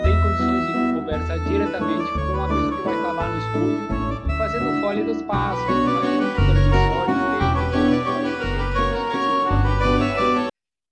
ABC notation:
X:1
M:3/4
L:1/16
Q:"Swing" 1/4=171
K:D
V:1 name="Bandoneon"
e8- e2 z2 | A6 B2 c2 d2 | c2 B2 d2 c2 B4 | A8 c2 d2 |
e8 z4 | [K:Bm] F2 B2 c2 d2 c2 B2 | ^A2 c2 A2 A2 F4 | G3/2 c/2 B2 c2 d2 c2 B2 |
^A2 B2 c2 A2 c4 | F2 B2 d2 e2 d2 c2 |]
V:2 name="Violin"
z12 | z12 | z12 | z12 |
z12 | [K:Bm] D2 G2 F2 B2 F2 G2 | F2 ^A2 F2 F2 C4 | E3/2 A/2 G2 G2 B2 G2 G2 |
F2 G2 ^A2 F2 A4 | D2 G2 B2 c2 B2 A2 |]
V:3 name="Steel-string acoustic guitar"
z4 [G,B,EF]2 z2 [G,B,EF]2 z2 | z4 [A,DEA]2 z2 [A,DEA]2 z2 | z4 [A,DEA]2 z2 [A,DEA]2 z2 | z4 [A,DEA]2 z2 [A,CEA]2 z2 |
z4 [A,DEF]2 z2 [A,DEF]2 z2 | [K:Bm] z4 [B,CDF]2 z2 [B,CDF]2 z2 | z4 [^A,CEF]2 z2 [A,CEF]2 z2 | z4 [B,DEG]2 z2 [B,DEG]2 z2 |
z4 [^A,CF^A]2 z2 [A,CFA]2 z2 | z4 [B,DFG]2 z2 [B,DFG]2 z2 |]
V:4 name="Upright bass" clef=bass
E,,8 z4 | E,,8 z4 | D,,8 z4 | A,,,8 A,,,4 |
D,,8 z4 | [K:Bm] B,,,8 z4 | F,,,8 z4 | E,,,8 z4 |
F,,,8 z4 | G,,,8 z4 |]